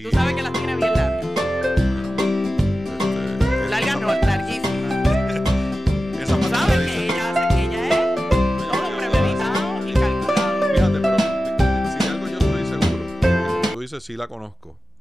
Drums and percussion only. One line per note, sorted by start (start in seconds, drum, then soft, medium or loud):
0.14 kick medium
0.14 closed hi-hat medium
0.40 closed hi-hat medium
0.54 cross-stick medium
0.54 closed hi-hat medium
0.80 closed hi-hat medium
0.95 kick medium
0.95 closed hi-hat medium
1.21 closed hi-hat medium
1.36 cross-stick medium
1.36 closed hi-hat medium
1.62 closed hi-hat medium
1.77 kick medium
1.77 closed hi-hat medium
2.04 closed hi-hat medium
2.18 cross-stick medium
2.18 closed hi-hat medium
2.44 closed hi-hat soft
2.59 kick medium
2.59 closed hi-hat medium
2.85 closed hi-hat soft
3.00 cross-stick medium
3.00 closed hi-hat medium
3.26 closed hi-hat soft
3.41 kick medium
3.41 closed hi-hat medium
3.67 closed hi-hat medium
3.82 cross-stick medium
3.82 closed hi-hat medium
4.08 closed hi-hat medium
4.23 kick medium
4.23 closed hi-hat medium
4.49 closed hi-hat medium
4.64 cross-stick medium
4.64 closed hi-hat medium
4.90 closed hi-hat medium
5.05 kick medium
5.05 closed hi-hat medium
5.31 closed hi-hat medium
5.46 cross-stick medium
5.46 closed hi-hat medium
5.72 closed hi-hat soft
5.87 kick medium
5.87 closed hi-hat medium
6.13 closed hi-hat soft
6.28 snare soft
6.41 snare soft
6.54 snare medium
6.61 snare medium
6.69 kick loud
6.69 crash medium
6.94 closed hi-hat medium
7.09 cross-stick loud
7.09 closed hi-hat medium
7.35 closed hi-hat medium
7.50 kick medium
7.50 closed hi-hat medium
7.76 closed hi-hat medium
7.91 cross-stick loud
7.91 closed hi-hat medium
8.17 closed hi-hat medium
8.32 kick loud
8.32 closed hi-hat medium
8.58 closed hi-hat medium
8.73 cross-stick medium
8.73 closed hi-hat medium
8.99 closed hi-hat medium
9.14 kick medium
9.14 closed hi-hat medium
9.40 closed hi-hat medium
9.55 cross-stick medium
9.55 closed hi-hat medium
9.81 closed hi-hat medium
9.96 kick loud
9.96 closed hi-hat medium
10.22 closed hi-hat medium
10.37 snare loud
10.37 closed hi-hat medium
10.63 closed hi-hat medium
10.77 kick loud
10.77 closed hi-hat medium
11.03 closed hi-hat medium
11.18 snare medium
11.18 closed hi-hat medium
11.45 closed hi-hat medium
11.59 kick loud
11.59 closed hi-hat medium
11.86 closed hi-hat medium
12.00 snare loud
12.00 closed hi-hat medium
12.26 closed hi-hat medium
12.41 kick loud
12.41 closed hi-hat medium
12.67 closed hi-hat medium
12.82 snare medium
12.82 closed hi-hat medium
13.08 closed hi-hat medium
13.22 kick medium
13.22 closed hi-hat medium
13.49 closed hi-hat medium
13.63 snare loud
13.63 closed hi-hat medium